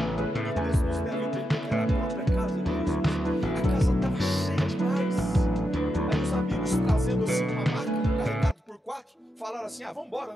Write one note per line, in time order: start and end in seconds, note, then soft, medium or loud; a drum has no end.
0.00 0.23 A1 loud
0.00 2.23 C#3 medium
0.00 0.12 A3 medium
0.00 8.51 A3 medium
0.00 8.51 B3 medium
0.00 0.13 C#4 medium
0.00 5.31 E4 medium
0.00 0.13 B4 medium
0.00 0.13 G#5 medium
0.17 0.29 A3 medium
0.17 0.29 C#4 medium
0.17 0.29 G#4 medium
0.17 0.30 B4 loud
0.17 closed hi-hat soft
0.17 cabasa soft
0.34 0.49 A2 loud
0.34 0.56 C#4 medium
0.34 0.56 G#4 medium
0.34 0.56 A4 medium
0.34 0.57 B4 loud
0.34 closed hi-hat medium
0.55 1.03 E2 loud
0.55 1.07 A3 medium
0.55 1.08 C#4 medium
0.55 1.08 B4 loud
0.55 1.08 G#5 medium
0.55 closed hi-hat soft
0.55 cabasa medium
0.74 kick loud
0.74 closed hi-hat medium
0.74 cabasa soft
0.95 closed hi-hat soft
0.95 cabasa soft
1.11 1.26 A3 medium
1.11 1.33 C#4 medium
1.11 1.26 C#4 medium
1.11 1.33 G#4 medium
1.11 1.26 G#4 medium
1.11 1.33 A4 medium
1.11 1.26 B4 medium
1.11 1.34 B4 medium
1.11 closed hi-hat soft
1.33 snare soft
1.33 closed hi-hat soft
1.33 cabasa medium
1.50 snare loud
1.50 closed hi-hat medium
1.50 cabasa soft
1.71 1.83 A2 medium
1.71 2.23 A3 medium
1.71 2.23 C#4 medium
1.71 2.24 B4 loud
1.71 2.23 G#5 medium
1.71 closed hi-hat soft
1.71 cabasa soft
1.88 2.10 C#4 medium
1.88 2.10 G#4 medium
1.88 2.10 A4 medium
1.88 2.10 B4 medium
1.88 kick medium
1.88 closed hi-hat medium
2.10 closed hi-hat soft
2.10 cabasa medium
2.27 8.00 D3 medium
2.27 2.81 F#3 medium
2.27 8.00 F#3 medium
2.27 2.82 D4 medium
2.27 2.82 E4 medium
2.27 2.82 B4 loud
2.27 kick loud
2.27 closed hi-hat medium
2.27 cabasa soft
2.49 closed hi-hat soft
2.49 cabasa soft
2.65 2.80 D2 medium
2.65 2.87 D4 medium
2.65 2.87 E4 medium
2.65 2.87 F#4 medium
2.65 2.87 B4 loud
2.65 closed hi-hat medium
2.86 2.98 D2 loud
2.86 3.20 F#3 medium
2.86 3.20 D4 medium
2.86 3.20 E4 medium
2.86 3.21 B4 medium
2.86 closed hi-hat soft
2.86 cabasa medium
3.04 3.31 D2 loud
3.04 snare loud
3.04 closed hi-hat medium
3.04 cabasa soft
3.24 3.37 F#3 medium
3.24 3.37 D4 medium
3.24 3.37 E4 medium
3.24 3.37 B4 loud
3.24 closed hi-hat soft
3.24 cabasa soft
3.42 3.57 A1 medium
3.42 3.63 D4 medium
3.42 3.64 E4 medium
3.42 3.64 F#4 medium
3.42 3.64 B4 loud
3.42 closed hi-hat medium
3.63 4.10 B1 loud
3.63 4.15 F#3 medium
3.63 4.15 D4 medium
3.63 4.16 E4 medium
3.63 4.16 A4 loud
3.63 kick medium
3.63 closed hi-hat soft
3.63 cabasa medium
3.81 kick loud
3.81 closed hi-hat medium
3.81 cabasa soft
4.02 snare soft
4.02 closed hi-hat soft
4.02 cabasa soft
4.19 4.68 F#2 loud
4.19 4.33 F#3 medium
4.19 4.40 D4 medium
4.19 4.34 D4 medium
4.19 4.41 E4 medium
4.19 4.34 E4 medium
4.19 4.41 F#4 medium
4.19 4.34 B4 medium
4.19 4.41 C#5 medium
4.19 closed hi-hat soft
4.41 closed hi-hat soft
4.41 cabasa medium
4.58 snare loud
4.58 closed hi-hat medium
4.58 cabasa soft
4.78 5.31 F#3 medium
4.78 5.31 D4 medium
4.78 5.31 E4 medium
4.78 5.31 B4 loud
4.78 closed hi-hat soft
4.78 cabasa soft
4.96 5.17 D4 medium
4.96 5.18 E4 medium
4.96 5.18 F#4 medium
4.96 5.18 B4 medium
4.96 closed hi-hat medium
5.17 5.64 A1 medium
5.17 closed hi-hat soft
5.17 cabasa medium
5.34 5.89 F#3 medium
5.34 5.89 D4 medium
5.34 8.02 D4 loud
5.34 5.90 E4 medium
5.34 5.90 B4 loud
5.34 kick loud
5.34 closed hi-hat medium
5.34 cabasa soft
5.56 closed hi-hat soft
5.56 cabasa soft
5.73 5.87 D2 medium
5.73 5.94 D4 medium
5.73 5.95 E4 medium
5.73 5.95 F#4 medium
5.73 5.95 B4 loud
5.73 closed hi-hat medium
5.94 6.06 D2 loud
5.94 6.28 F#3 medium
5.94 6.28 D4 medium
5.94 6.28 E4 medium
5.94 6.28 B4 medium
5.94 closed hi-hat soft
5.94 cabasa medium
6.12 6.39 D2 medium
6.12 snare loud
6.12 closed hi-hat medium
6.12 cabasa soft
6.32 6.44 F#3 loud
6.32 6.45 D4 medium
6.32 6.45 E4 medium
6.32 6.45 B4 loud
6.32 closed hi-hat soft
6.32 cabasa soft
6.50 6.65 A1 loud
6.50 6.71 D4 medium
6.50 6.71 E4 medium
6.50 6.72 F#4 medium
6.50 6.72 B4 loud
6.50 closed hi-hat medium
6.71 7.18 B1 loud
6.71 7.23 F#3 medium
6.71 7.23 D4 medium
6.71 7.23 E4 medium
6.71 7.24 A4 loud
6.71 closed hi-hat soft
6.71 cabasa medium
6.89 kick loud
6.89 closed hi-hat medium
6.89 cabasa soft
7.10 closed hi-hat soft
7.10 cabasa soft
7.27 7.76 B2 loud
7.27 7.41 F#3 medium
7.27 7.48 D4 medium
7.27 7.41 D4 medium
7.27 7.48 E4 medium
7.27 7.42 E4 medium
7.27 7.49 F#4 medium
7.27 7.42 B4 medium
7.27 7.49 B4 loud
7.27 closed hi-hat soft
7.49 snare soft
7.49 closed hi-hat soft
7.49 cabasa medium
7.66 snare loud
7.66 closed hi-hat medium
7.66 cabasa soft
7.86 8.38 A3 medium
7.86 8.38 C#4 medium
7.86 8.39 B4 loud
7.86 8.39 G#5 medium
7.86 closed hi-hat soft
7.86 cabasa soft
8.04 8.51 C#3 medium
8.04 8.51 C#4 loud
8.04 8.51 E4 medium
8.04 8.51 G#4 medium
8.04 8.51 A4 medium
8.04 8.51 B4 loud
8.04 kick medium
8.04 closed hi-hat medium
8.25 8.51 A2 medium
8.25 closed hi-hat soft
8.25 cabasa medium
8.42 8.51 A3 medium
8.42 8.51 C#4 medium
8.42 8.51 B4 loud
8.42 8.51 G#5 medium
8.42 kick loud
8.42 closed hi-hat medium
8.42 cabasa soft